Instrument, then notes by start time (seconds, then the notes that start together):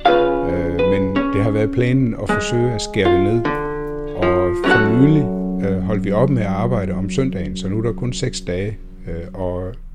hollow-body jazz guitar
0.05 C#3 C#4 F4 B4 F5
0.79 B4
1.16 C#4
2.29 G#3
3.05 F4
3.45 D3
4.22 F3
4.64 F#2 C#4
4.68 F#4 A4 F#5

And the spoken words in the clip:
Øh, men det har været planen at forsøge at skære det ned. Og for nylig øh, holdt vi op med at arbejde om søndagen, så nu er der kun 6 dage. Øh, og